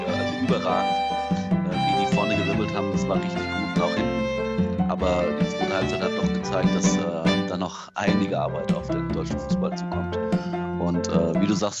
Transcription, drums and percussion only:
0.07 high conga soft
0.28 high conga soft
0.48 high conga medium
0.69 high conga soft
0.90 high conga soft
1.10 high conga soft
1.31 high conga medium
1.51 high conga medium
1.72 high conga soft
1.92 high conga soft
2.12 high conga loud
2.33 high conga soft
2.53 high conga soft
2.53 low conga medium
2.73 high conga soft
2.94 high conga medium
3.14 high conga medium
3.35 high conga soft
3.55 high conga soft
3.76 high conga medium
3.96 high conga soft
4.17 high conga soft
4.38 high conga soft
4.58 high conga medium
4.78 high conga medium
4.99 high conga soft
5.20 high conga soft
5.40 high conga loud
5.61 high conga soft
5.82 high conga soft
5.82 low conga medium
6.02 high conga soft
6.23 high conga medium
6.63 high conga loud
6.84 high conga loud
7.25 high conga medium
8.07 high conga loud
8.28 high conga soft
8.48 high conga soft
8.69 high conga loud
8.89 high conga soft
9.10 high conga soft
9.10 low conga medium
9.30 high conga soft
9.30 low conga medium
9.50 high conga medium
9.92 high conga soft
10.12 high conga soft
10.32 high conga medium
10.53 high conga soft
10.73 high conga soft
10.94 high conga soft
11.14 high conga medium
11.35 high conga medium
11.55 high conga soft

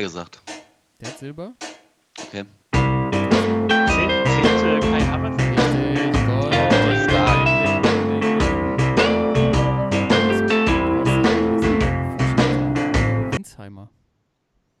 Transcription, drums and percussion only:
0.47 closed hi-hat medium
1.04 closed hi-hat medium
1.61 closed hi-hat medium
2.17 closed hi-hat soft
2.74 kick loud
2.74 closed hi-hat medium
3.13 closed hi-hat medium
3.31 snare loud
3.31 closed hi-hat medium
3.70 closed hi-hat medium
3.87 kick loud
3.87 closed hi-hat medium
4.25 closed hi-hat medium
4.43 snare loud
4.43 closed hi-hat medium
4.81 kick medium
4.81 closed hi-hat medium
4.99 kick loud
4.99 closed hi-hat medium
5.38 closed hi-hat medium
5.57 snare loud
5.57 closed hi-hat medium
5.96 closed hi-hat soft
6.14 kick loud
6.14 closed hi-hat medium
6.52 closed hi-hat soft
6.70 snare medium
6.70 closed hi-hat medium
7.08 kick medium
7.08 snare soft
7.08 closed hi-hat medium
7.27 kick loud
7.27 closed hi-hat medium
7.66 closed hi-hat medium
7.83 snare loud
7.83 closed hi-hat medium
8.22 closed hi-hat medium
8.40 kick loud
8.40 closed hi-hat medium
8.79 closed hi-hat medium
8.97 snare loud
8.97 closed hi-hat medium
9.35 kick medium
9.35 closed hi-hat medium
9.53 kick loud
9.53 closed hi-hat medium
9.91 closed hi-hat medium
10.10 snare loud
10.10 closed hi-hat medium
10.48 closed hi-hat medium
10.66 kick loud
10.66 closed hi-hat medium
11.05 closed hi-hat soft
11.24 snare medium
11.24 closed hi-hat medium
11.62 kick medium
11.62 snare soft
11.62 closed hi-hat medium
11.80 kick loud
11.80 closed hi-hat medium
12.19 closed hi-hat medium
12.37 snare loud
12.37 closed hi-hat medium
12.76 closed hi-hat medium
12.94 kick loud
12.94 closed hi-hat medium
13.32 closed hi-hat medium

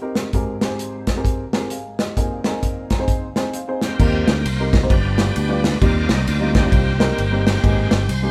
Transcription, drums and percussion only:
0.15 snare medium
0.15 closed hi-hat medium
0.33 kick medium
0.33 closed hi-hat medium
0.61 snare medium
0.61 closed hi-hat medium
0.79 closed hi-hat medium
1.07 kick medium
1.07 snare medium
1.07 closed hi-hat medium
1.25 kick medium
1.25 closed hi-hat medium
1.53 snare loud
1.53 closed hi-hat medium
1.70 closed hi-hat medium
1.99 snare medium
1.99 closed hi-hat medium
2.17 kick medium
2.17 closed hi-hat medium
2.44 snare loud
2.44 closed hi-hat medium
2.63 kick medium
2.63 closed hi-hat medium
2.90 kick medium
2.90 snare medium
2.90 closed hi-hat medium
3.08 kick medium
3.08 closed hi-hat medium
3.36 snare medium
3.36 closed hi-hat medium
3.54 closed hi-hat medium
3.82 snare medium
3.82 closed hi-hat medium
4.00 kick loud
4.00 crash medium
4.28 snare loud
4.28 ride medium
4.46 ride medium
4.73 kick loud
4.73 snare loud
4.73 ride medium
4.90 kick loud
4.90 ride medium
5.18 snare loud
5.18 ride medium
5.36 ride medium
5.64 snare loud
5.64 ride medium
5.82 kick loud
5.82 ride medium
6.09 snare loud
6.09 ride medium
6.27 ride medium
6.55 kick loud
6.55 snare loud
6.55 ride medium
6.72 kick loud
6.72 ride medium
7.00 snare loud
7.00 ride medium
7.18 ride medium
7.47 snare loud
7.47 ride medium
7.64 kick loud
7.64 ride medium
7.91 snare loud
7.91 ride medium
8.09 ride medium

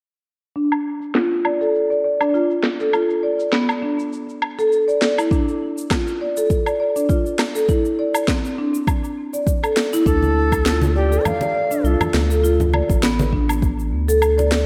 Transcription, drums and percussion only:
0.56 shaker soft
0.72 low woodblock medium
0.72 shaker soft
1.02 shaker medium
1.15 snare medium
1.15 shaker soft
1.32 shaker soft
1.45 low woodblock medium
1.61 shaker medium
1.75 shaker soft
1.91 shaker soft
2.21 low woodblock medium
2.21 shaker medium
2.34 shaker soft
2.50 shaker soft
2.63 snare medium
2.80 shaker medium
2.93 low woodblock medium
2.93 shaker medium
3.10 shaker soft
3.40 shaker medium
3.53 snare medium
3.53 shaker soft
3.69 low woodblock medium
3.69 shaker soft
3.99 shaker medium
4.13 shaker medium
4.29 shaker soft
4.42 low woodblock medium
4.59 shaker medium
4.72 shaker soft
4.89 shaker soft
5.02 snare medium
5.18 low woodblock medium
5.18 shaker medium
5.31 kick loud
5.31 shaker soft
5.49 shaker soft
5.78 shaker medium
5.91 kick loud
5.91 snare medium
5.91 low woodblock medium
5.91 shaker medium
6.07 shaker soft
6.37 shaker medium
6.50 kick medium
6.50 shaker medium
6.66 low woodblock medium
6.66 shaker soft
6.96 shaker medium
7.09 kick loud
7.09 shaker medium
7.26 shaker soft
7.39 snare medium
7.39 low woodblock medium
7.56 shaker medium
7.69 kick loud
7.69 shaker medium
7.85 shaker soft
8.15 low woodblock medium
8.15 shaker medium
8.28 kick loud
8.28 snare medium
8.28 shaker soft
8.45 shaker soft
8.74 shaker medium
8.87 kick loud
8.87 low woodblock medium
8.87 shaker medium
9.04 shaker soft
9.34 shaker medium
9.47 kick loud
9.47 shaker medium
9.64 low woodblock medium
9.64 shaker soft
9.77 snare medium
9.93 shaker medium
10.06 kick loud
10.06 shaker medium
10.22 high conga medium
10.22 shaker soft
10.52 kick medium
10.52 low woodblock medium
10.52 shaker medium
10.66 snare medium
10.66 shaker soft
10.82 high conga medium
10.82 shaker soft
11.12 shaker medium
11.25 low conga medium
11.25 low woodblock medium
11.25 shaker medium
11.41 muted conga medium
11.41 shaker soft
11.71 shaker medium
11.85 shaker soft
12.01 low conga medium
12.01 low woodblock medium
12.01 shaker soft
12.14 snare medium
12.14 high conga soft
12.31 shaker medium
12.45 shaker medium
12.60 low conga medium
12.60 shaker soft
12.73 high conga medium
12.73 low woodblock medium
12.90 kick loud
12.90 shaker medium
13.03 snare medium
13.03 shaker medium
13.19 muted conga soft
13.19 high conga medium
13.19 shaker soft
13.33 kick medium
13.49 low woodblock medium
13.49 shaker medium
13.62 kick loud
13.62 shaker medium
13.79 shaker soft
14.09 shaker medium
14.22 low woodblock medium
14.22 shaker medium
14.39 muted conga soft
14.39 shaker soft
14.52 snare medium

